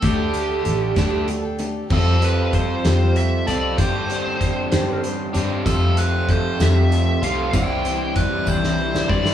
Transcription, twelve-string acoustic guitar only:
X:1
M:6/8
L:1/16
Q:3/8=64
K:Flyd
V:1 name="Twelve-string acoustic guitar"
[D,A,DGA] [DGA]2 [DGA] [A,DGA]2 [D,A,DGA] [DGA]2 [DGA] [A,DGA]2 | [F,G,CGA]2 [CGA]2 [G,CGA]2 [F,G,CGA]2 [G,CGA]2 [CGA]2 | [G,DGc]2 [DGc]2 [G,DGc]2 [G,DGc]2 [G,DGc]2 [DGc]2 | [F,G,CGA]2 [CGA]2 [G,CGA]2 [F,G,CGA]2 [G,CGA]2 [CGA]2 |
[C,E,G,DEc]2 [G,DEc]2 [G,DE]2 [C,E,G,DEc]2 [G,DEc]2 [G,DEc]2 |]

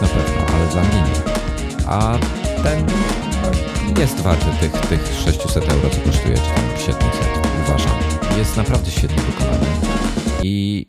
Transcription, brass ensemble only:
X:1
M:4/4
L:1/16
Q:"Swing 16ths" 1/4=138
K:Ebm
V:1 name="Brass ensemble"
[B,EGd]8- [B,EGd]3 [B,EGd] z4 | z8 z2 [B,EGd]2 z2 [B,EGd] z | z8 z3 [B,EGd] z4 | z8 z3 [B,EGd] z [B,EGd]3- |
[B,EGd]8- [B,EGd]3 [B,EGd] z4 | z8 z2 [B,EGd]2 z2 [B,EGd] z |]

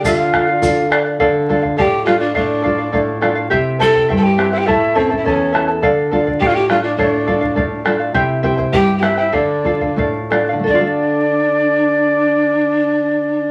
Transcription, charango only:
X:1
M:2/4
L:1/16
Q:1/4=104
K:Dm
V:1 name="Charango"
[Adf]2 [Adf] [df] [Adf]2 [Adf] [df] | [Adf]2 [Adf] [df] [Adf]2 [Adf] [df] | [Adf]2 [Adf] [df] [Adf]2 [Adf] [df] | [EGceg]2 [Eceg] [Ecg] [Eceg]2 [Eceg] [Ecg] |
[EA^cea]2 [EAea] [EAa] [EAea]2 [EAea] [EAa] | [Adf]2 [Adf] [df] [Adf]2 [Adf] [df] | [Adf]2 [Adf] [df] [Adf]2 [Adf] [df] | [EGceg]2 [Eceg] [Ecg] [Eceg]2 [Eceg] [Ecg] |
[Adf]2 [Adf] [df] [Adf]2 [Adf] [df] | [Adf]8- | [Adf]8 |]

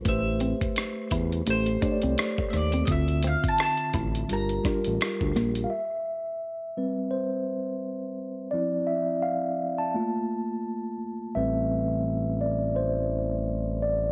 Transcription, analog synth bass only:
X:1
M:4/4
L:1/16
Q:"Swing 16ths" 1/4=85
K:Gmix
V:1 name="Analog synth bass" clef=bass
A,,,3 E,, z2 E,,2 A,,,2 z C,, z2 ^D,,2 | D,,3 A,,, z2 A,,,2 G,,,2 z A,,, z D,, _B,,,2 | z16 | z16 |
A,,,16 |]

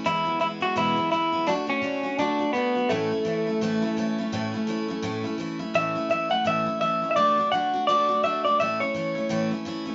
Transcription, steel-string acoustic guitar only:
X:1
M:4/4
L:1/8
Q:"Swing" 1/4=168
K:A
V:1 name="Steel-string acoustic guitar"
[E,,B,,E,G,B,E] [E,G,B,E] [E,G,B,E] [E,G,B,E] [E,,B,,E,G,B,E] [E,G,B,E] [E,G,B,E] [E,G,B,E] | [D,A,DF] [A,DF] [D,A,DF] [A,DF] [D,A,DF] [A,DF] [D,A,DF] [A,DF] | [A,,E,A,CE] [A,CE] [E,A,CE] [A,CE] [A,,E,A,CE] [A,CE] [E,A,CE] [A,CE] | [A,,E,A,CE] [A,CE] [E,A,CE] [A,CE] [A,,E,A,CE] [A,CE] [E,A,CE] [A,CE] |
[A,,E,A,CE] [A,CE] [E,A,CE] [A,CE] [A,,E,A,CE] [A,CE] [E,A,CE] [A,CE] | [D,A,DF] [A,DF] [D,A,DF] [A,DF] [D,A,DF] [A,DF] [D,A,DF] [A,DF] | [A,,E,A,CE] [A,CE] [E,A,CE] [A,CE] [A,,E,A,CE] [A,CE] [E,A,CE] [A,CE] |]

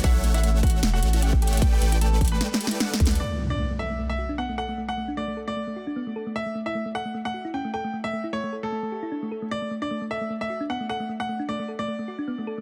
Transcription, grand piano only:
X:1
M:4/4
L:1/16
Q:"Swing 16ths" 1/4=152
K:Bm
V:1 name="Grand piano"
[Ee]2 z [Ee]2 z [Ff]2 z [Ff]2 z [Gg] z [Gg]2 | z [Gg]2 z [Aa]2 z [Bb]8 z | d2 z d2 z e2 z e2 z f z f2 | z f2 z d2 z d8 z |
e2 z e2 z f2 z f2 z g z g2 | z e2 z c2 z A8 z | d2 z d2 z e2 z e2 z f z f2 | z f2 z d2 z d8 z |]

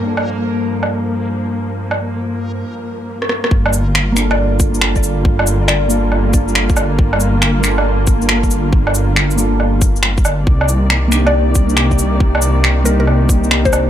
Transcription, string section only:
X:1
M:4/4
L:1/8
Q:"Swing 16ths" 1/4=138
K:Gm
V:1 name="String section" clef=bass
[G,,F,B,]8- | [G,,F,B,]8 | [G,B,F]8- | [G,B,F]8- |
[G,B,F]8- | [G,B,F]8 | [C,E,B,d]8- | [C,E,B,d]8 |]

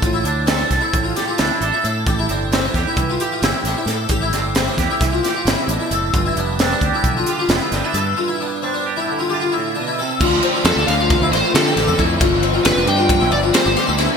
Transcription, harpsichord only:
X:1
M:9/8
L:1/16
Q:3/8=89
K:Gmix
V:1 name="Harpsichord"
F E D2 C D2 E2 F G F E2 D E A2 | G E D2 C D2 E2 F G F E2 D E A2 | G E D2 C D2 E2 F G F E2 D E A2 | F E D2 C D2 E2 F G F E2 D E A2 |
F E D2 C D2 E2 F G F E2 D E A2 | F2 C F2 D D F2 E D F2 G G A E2 | F2 C F2 D D F2 E D F2 G G A E2 |]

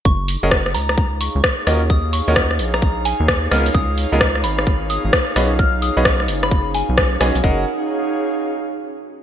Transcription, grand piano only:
X:1
M:4/4
L:1/16
Q:"Swing 16ths" 1/4=130
K:F#
V:1 name="Grand piano"
z3 [CFGAd] z8 z2 [CEFAd] z | z3 [CEFAd] z8 z2 [B,EGAd] z | z3 [B,EGAd] z8 z2 [CFGBd] z | z3 [CFGBd] z8 z2 [CFGBd] z |
[CFGAd]2 z12 z2 |]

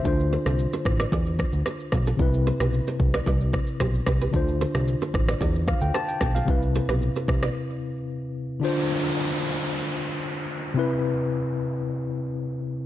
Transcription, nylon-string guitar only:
X:1
M:4/4
L:1/16
Q:1/4=112
K:Ddor
V:1 name="Nylon-string guitar"
z2 [Ac] [FA] z [Ac] z [Bd] [Ad]2 z2 [Ac] z [FA] [FA] | z2 [Ac] [GB] z [Ac] z [Bd] [Bd]2 z2 [Gc] z [GB] [GB] | z2 [Ac] [FA] z [Ac] z [Bd] [Ad]2 z2 [Ac] z [FA] [FA] | z2 [Ac] [GB] z [Ac] z [Bd] z8 |
z16 | z16 |]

